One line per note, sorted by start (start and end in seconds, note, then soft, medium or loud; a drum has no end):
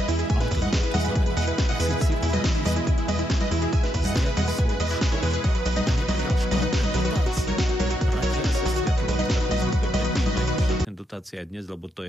0.00 5.40 B2 medium
0.00 5.40 E3 medium
0.00 5.40 G#3 medium
0.00 5.40 E4 medium
0.00 5.40 G#4 medium
0.08 0.24 E2 medium
0.08 0.13 G#3 medium
0.08 0.17 E4 medium
0.08 open hi-hat loud
0.08 shaker medium
0.19 0.28 E4 medium
0.19 0.26 G#4 medium
0.19 closed hi-hat medium
0.19 shaker soft
0.30 0.37 G#3 medium
0.30 0.39 E5 medium
0.30 0.39 G#5 loud
0.30 kick loud
0.30 closed hi-hat medium
0.30 shaker soft
0.40 0.47 G#3 medium
0.40 0.49 B4 medium
0.40 snare soft
0.40 closed hi-hat medium
0.51 0.67 E2 loud
0.51 0.60 B4 medium
0.51 0.56 E5 medium
0.51 kick medium
0.51 open hi-hat loud
0.51 shaker medium
0.62 0.69 E4 medium
0.62 0.71 D#5 medium
0.62 0.71 F#5 loud
0.62 0.71 F#5 medium
0.62 closed hi-hat medium
0.62 high conga medium
0.62 shaker soft
0.72 0.77 G#3 loud
0.72 0.81 B4 medium
0.72 0.82 B4 medium
0.72 kick loud
0.72 snare loud
0.72 closed hi-hat medium
0.72 shaker soft
0.83 0.88 E4 medium
0.83 0.92 B4 medium
0.83 closed hi-hat medium
0.94 1.10 E2 medium
0.94 0.97 G#3 medium
0.94 1.03 D#5 medium
0.94 1.03 F#5 medium
0.94 open hi-hat loud
0.94 high conga medium
0.94 shaker medium
1.05 1.07 G#3 medium
1.05 1.14 B4 medium
1.05 closed hi-hat medium
1.05 shaker soft
1.15 1.24 B4 medium
1.15 1.22 G#5 medium
1.15 kick loud
1.15 closed hi-hat medium
1.15 shaker soft
1.26 1.33 G#3 medium
1.26 1.35 B4 medium
1.26 closed hi-hat medium
1.37 1.53 E2 medium
1.37 1.44 G#3 medium
1.37 1.46 D#5 medium
1.37 1.46 F#5 medium
1.37 open hi-hat loud
1.37 shaker medium
1.47 1.55 E4 medium
1.47 1.56 B4 medium
1.47 closed hi-hat medium
1.47 shaker soft
1.58 1.63 G#3 loud
1.58 1.67 B4 medium
1.58 kick loud
1.58 snare loud
1.58 closed hi-hat medium
1.58 shaker soft
1.69 1.74 E4 medium
1.69 1.78 D#5 medium
1.69 1.78 F#5 loud
1.69 1.78 F#5 medium
1.69 closed hi-hat medium
1.79 1.96 E2 medium
1.79 1.84 G#3 medium
1.79 1.89 B4 medium
1.79 open hi-hat loud
1.79 shaker medium
1.90 1.97 G#4 medium
1.90 1.99 B4 medium
1.90 closed hi-hat medium
1.90 shaker soft
2.01 2.08 G#3 medium
2.01 2.10 G#4 medium
2.01 2.10 E5 loud
2.01 kick loud
2.01 closed hi-hat medium
2.01 shaker soft
2.12 2.19 G#3 medium
2.12 2.21 E4 medium
2.12 closed hi-hat medium
2.22 2.38 E2 loud
2.22 2.31 E4 medium
2.22 2.27 E5 medium
2.22 open hi-hat loud
2.22 shaker medium
2.33 2.40 E4 medium
2.33 2.42 B4 medium
2.33 2.42 D#5 medium
2.33 2.42 D#5 loud
2.33 closed hi-hat medium
2.33 high conga medium
2.33 shaker soft
2.44 2.49 G#3 loud
2.44 2.53 E4 medium
2.44 kick loud
2.44 snare loud
2.44 closed hi-hat medium
2.44 shaker soft
2.55 2.59 E4 medium
2.55 2.64 E4 medium
2.55 closed hi-hat medium
2.65 2.81 E2 medium
2.65 2.68 G#3 medium
2.65 2.74 B4 medium
2.65 2.74 D#5 loud
2.65 2.74 D#5 medium
2.65 open hi-hat loud
2.65 high conga medium
2.65 shaker medium
2.76 2.79 G#3 medium
2.76 2.85 E4 medium
2.76 closed hi-hat medium
2.76 shaker soft
2.87 2.96 E4 medium
2.87 2.94 G#5 medium
2.87 kick loud
2.87 closed hi-hat medium
2.87 shaker soft
2.97 3.05 G#3 medium
2.97 3.07 E4 medium
2.97 closed hi-hat medium
3.08 3.24 E2 medium
3.08 3.15 G#3 medium
3.08 3.17 B4 medium
3.08 3.17 D#5 medium
3.08 open hi-hat loud
3.08 high conga medium
3.08 shaker medium
3.19 3.26 E4 medium
3.19 3.28 E4 medium
3.19 closed hi-hat medium
3.19 shaker soft
3.29 3.34 G#3 loud
3.29 3.39 E4 medium
3.29 kick loud
3.29 snare loud
3.29 closed hi-hat medium
3.29 shaker soft
3.40 3.45 E4 medium
3.40 3.49 B4 medium
3.40 3.49 D#5 medium
3.40 3.49 D#5 loud
3.40 closed hi-hat medium
3.40 high conga medium
3.51 3.67 E2 medium
3.51 3.56 G#3 medium
3.51 3.60 E4 medium
3.51 open hi-hat loud
3.51 shaker medium
3.62 3.71 E4 medium
3.62 3.69 G#4 medium
3.62 closed hi-hat medium
3.62 shaker soft
3.72 3.80 G#3 medium
3.72 3.81 E5 medium
3.72 3.81 G#5 loud
3.72 3.82 G#5 loud
3.72 kick loud
3.72 closed hi-hat medium
3.72 shaker soft
3.83 3.90 G#3 medium
3.83 3.92 B4 medium
3.83 snare soft
3.83 closed hi-hat soft
3.94 4.10 E2 loud
3.94 4.03 B4 medium
3.94 3.99 E5 medium
3.94 kick medium
3.94 open hi-hat loud
3.94 shaker medium
4.05 4.12 E4 medium
4.05 4.14 D#5 medium
4.05 4.14 F#5 medium
4.05 4.14 F#5 loud
4.05 closed hi-hat soft
4.05 high conga medium
4.05 shaker soft
4.15 4.20 G#3 loud
4.15 4.24 B4 medium
4.15 kick loud
4.15 snare loud
4.15 closed hi-hat medium
4.15 shaker soft
4.26 4.31 E4 medium
4.26 4.35 B4 medium
4.26 closed hi-hat medium
4.37 4.53 E2 loud
4.37 4.40 G#3 medium
4.37 4.46 D#5 medium
4.37 4.46 F#5 medium
4.37 open hi-hat loud
4.37 high conga medium
4.37 shaker medium
4.48 4.51 G#3 medium
4.48 4.57 B4 medium
4.48 closed hi-hat soft
4.48 shaker soft
4.58 4.67 B4 medium
4.58 4.65 G#5 medium
4.58 kick loud
4.58 closed hi-hat medium
4.58 shaker soft
4.69 4.76 G#3 medium
4.69 4.78 B4 medium
4.69 closed hi-hat soft
4.80 4.96 E2 medium
4.80 4.87 G#3 medium
4.80 4.89 B4 medium
4.80 4.89 D#5 loud
4.80 4.89 D#5 medium
4.80 open hi-hat loud
4.80 shaker medium
4.91 4.98 E4 medium
4.91 4.99 B4 medium
4.91 5.00 B4 medium
4.91 closed hi-hat medium
4.91 shaker soft
5.01 5.06 G#3 loud
5.01 5.10 B4 medium
5.01 kick loud
5.01 snare loud
5.01 closed hi-hat medium
5.01 shaker soft
5.12 5.21 E4 medium
5.12 5.17 E4 medium
5.12 5.21 C#5 medium
5.12 closed hi-hat soft
5.23 5.38 E2 medium
5.23 5.27 G#3 medium
5.23 5.31 B4 medium
5.23 5.32 B4 medium
5.23 open hi-hat loud
5.23 shaker medium
5.33 5.40 G#4 medium
5.33 5.42 B4 medium
5.33 closed hi-hat soft
5.33 shaker soft
5.44 10.85 B2 medium
5.44 10.85 D#3 medium
5.44 5.51 F#3 medium
5.44 10.85 F#3 medium
5.44 10.85 D#4 medium
5.44 10.85 F#4 medium
5.44 5.53 D#5 medium
5.44 5.53 F#5 loud
5.44 kick loud
5.44 closed hi-hat medium
5.44 shaker soft
5.55 5.62 F#3 medium
5.55 5.64 B4 medium
5.55 closed hi-hat medium
5.65 5.81 B1 loud
5.65 5.74 B4 medium
5.65 5.70 D#5 medium
5.65 open hi-hat loud
5.65 shaker medium
5.76 5.83 D#4 medium
5.76 5.85 B4 medium
5.76 5.85 D#5 medium
5.76 5.85 D#5 loud
5.76 closed hi-hat medium
5.76 high conga medium
5.76 shaker soft
5.87 5.92 F#3 loud
5.87 5.96 B4 medium
5.87 kick loud
5.87 snare loud
5.87 closed hi-hat medium
5.98 6.02 D#4 medium
5.98 6.06 B4 medium
5.98 6.07 B4 medium
5.98 closed hi-hat medium
6.08 6.24 B1 medium
6.08 6.11 F#3 medium
6.08 6.17 B4 medium
6.08 6.17 D#5 medium
6.08 6.17 D#5 loud
6.08 open hi-hat loud
6.08 high conga medium
6.08 shaker medium
6.19 6.22 F#3 medium
6.19 6.28 B4 medium
6.19 closed hi-hat medium
6.19 shaker soft
6.30 6.39 B4 medium
6.30 6.37 F#5 medium
6.30 kick loud
6.30 closed hi-hat medium
6.30 shaker soft
6.40 6.48 F#3 medium
6.40 6.49 B4 medium
6.40 6.50 B4 medium
6.40 closed hi-hat soft
6.51 6.67 B1 medium
6.51 6.58 F#3 medium
6.51 6.60 B4 medium
6.51 6.60 D#5 loud
6.51 open hi-hat loud
6.51 high conga medium
6.51 shaker medium
6.62 6.69 D#4 medium
6.62 6.71 B4 medium
6.62 closed hi-hat medium
6.62 shaker soft
6.72 6.77 F#3 loud
6.72 6.81 B4 medium
6.72 6.82 B4 medium
6.72 kick loud
6.72 snare loud
6.72 closed hi-hat medium
6.72 shaker soft
6.83 6.88 D#4 medium
6.83 6.92 B4 medium
6.83 6.92 D#5 loud
6.83 closed hi-hat medium
6.83 high conga medium
6.94 7.10 B1 medium
6.94 6.99 F#3 medium
6.94 7.03 B4 medium
6.94 open hi-hat loud
6.94 shaker medium
7.05 7.12 F#4 medium
7.05 7.14 B4 medium
7.05 closed hi-hat medium
7.05 shaker soft
7.15 7.22 F#3 medium
7.15 7.24 B4 medium
7.15 7.24 D#5 loud
7.15 kick loud
7.15 closed hi-hat medium
7.15 shaker soft
7.26 7.33 F#3 medium
7.26 7.35 F#4 medium
7.26 snare soft
7.26 closed hi-hat medium
7.37 7.53 B1 loud
7.37 7.46 F#4 medium
7.37 7.42 D#5 medium
7.37 kick medium
7.37 open hi-hat loud
7.37 shaker medium
7.47 7.55 D#4 medium
7.47 7.56 A#4 medium
7.47 7.56 C#5 medium
7.47 7.57 C#5 loud
7.47 closed hi-hat medium
7.47 high conga medium
7.47 shaker soft
7.58 7.63 F#3 loud
7.58 7.67 F#4 medium
7.58 kick loud
7.58 snare loud
7.58 closed hi-hat medium
7.58 shaker soft
7.69 7.74 D#4 medium
7.69 7.78 F#4 medium
7.69 closed hi-hat medium
7.79 7.96 B1 medium
7.79 7.83 F#3 medium
7.79 7.89 A#4 medium
7.79 7.88 C#5 medium
7.79 7.89 C#5 medium
7.79 open hi-hat loud
7.79 high conga medium
7.79 shaker medium
7.90 7.93 F#3 medium
7.90 7.99 F#4 medium
7.90 closed hi-hat medium
7.90 shaker soft
8.01 8.10 F#4 medium
8.01 8.08 F#5 medium
8.01 kick loud
8.01 closed hi-hat medium
8.01 shaker soft
8.12 8.19 F#3 medium
8.12 8.21 F#4 medium
8.12 closed hi-hat medium
8.22 8.38 B1 medium
8.22 8.30 F#3 medium
8.22 8.31 A#4 medium
8.22 8.31 C#5 loud
8.22 8.31 C#5 medium
8.22 open hi-hat loud
8.22 shaker medium
8.33 8.40 D#4 medium
8.33 8.42 F#4 medium
8.33 closed hi-hat medium
8.33 shaker soft
8.44 8.49 F#3 loud
8.44 8.53 F#4 medium
8.44 kick loud
8.44 snare loud
8.44 closed hi-hat medium
8.44 shaker soft
8.54 8.59 D#4 medium
8.54 8.63 A#4 medium
8.54 8.63 C#5 medium
8.54 8.64 C#5 loud
8.54 closed hi-hat medium
8.65 8.81 B1 medium
8.65 8.70 F#3 medium
8.65 8.74 F#4 medium
8.65 open hi-hat loud
8.65 shaker medium
8.76 8.85 F#4 medium
8.76 8.83 F#4 medium
8.76 8.85 F#4 medium
8.76 closed hi-hat medium
8.76 shaker soft
8.87 8.94 F#3 medium
8.87 8.96 D#5 medium
8.87 8.96 F#5 loud
8.87 kick loud
8.87 closed hi-hat medium
8.87 shaker soft
8.97 9.05 F#3 medium
8.97 9.06 B4 medium
8.97 closed hi-hat medium
9.08 9.24 B1 loud
9.08 9.17 B4 medium
9.08 9.13 D#5 medium
9.08 open hi-hat loud
9.08 shaker medium
9.19 9.26 D#4 medium
9.19 9.28 B4 medium
9.19 9.28 D#5 medium
9.19 9.28 D#5 loud
9.19 closed hi-hat medium
9.19 high conga medium
9.19 shaker soft
9.29 9.34 F#3 loud
9.29 9.38 B4 medium
9.29 9.39 B4 medium
9.29 kick loud
9.29 snare loud
9.29 closed hi-hat medium
9.29 shaker soft
9.40 9.45 D#4 medium
9.40 9.49 B4 medium
9.40 closed hi-hat medium
9.51 9.67 B1 loud
9.51 9.54 F#3 medium
9.51 9.60 B4 medium
9.51 9.60 D#5 medium
9.51 9.60 D#5 loud
9.51 open hi-hat loud
9.51 high conga medium
9.51 shaker medium
9.62 9.65 F#3 medium
9.62 9.71 B4 medium
9.62 closed hi-hat medium
9.62 shaker soft
9.72 9.81 B4 medium
9.72 9.80 F#5 medium
9.72 kick loud
9.72 closed hi-hat medium
9.72 shaker soft
9.83 9.90 F#3 medium
9.83 9.92 B4 medium
9.83 closed hi-hat medium
9.94 10.10 B1 medium
9.94 10.01 F#3 medium
9.94 10.03 B4 medium
9.94 10.03 D#5 loud
9.94 open hi-hat loud
9.94 high conga medium
9.94 shaker medium
10.04 10.12 D#4 medium
10.04 10.13 B4 medium
10.04 10.14 B4 medium
10.04 closed hi-hat medium
10.04 shaker soft
10.15 10.20 F#3 loud
10.15 10.24 B4 medium
10.15 kick loud
10.15 snare loud
10.15 closed hi-hat medium
10.15 shaker soft
10.26 10.31 D#4 medium
10.26 10.35 B4 medium
10.26 10.35 D#5 medium
10.26 closed hi-hat medium
10.26 high conga medium
10.37 10.53 B1 medium
10.37 10.42 F#3 medium
10.37 10.46 B4 medium
10.37 open hi-hat loud
10.37 shaker medium
10.47 10.55 F#4 medium
10.47 10.56 B4 medium
10.47 10.57 B4 medium
10.47 closed hi-hat medium
10.47 shaker soft
10.58 10.65 F#3 medium
10.58 10.67 B4 medium
10.58 10.67 D#5 loud
10.58 kick loud
10.58 closed hi-hat medium
10.58 shaker soft
10.69 10.76 F#3 medium
10.69 10.78 F#4 medium
10.69 snare soft
10.69 closed hi-hat medium
10.80 10.85 B1 loud
10.80 10.85 F#4 medium
10.80 10.84 D#5 medium
10.80 kick medium
10.80 open hi-hat loud
10.80 shaker medium